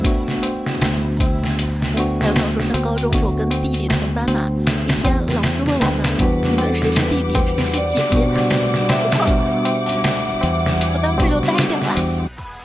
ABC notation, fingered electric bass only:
X:1
M:4/4
L:1/8
Q:"Swing 16ths" 1/4=78
K:Em
V:1 name="Fingered electric bass" clef=bass
z2 D,,4- D,, D,,- | D,,3 D,,2 E,,2 D,, | E,,4 z B,,3- | B,,3 E,,2 B,,, z E,, |]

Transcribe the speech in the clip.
还有朋友说，上高中时我跟弟弟同班嘛，一天老师问我们：“你们谁是弟弟，谁是姐姐？”我。我当时就呆掉了。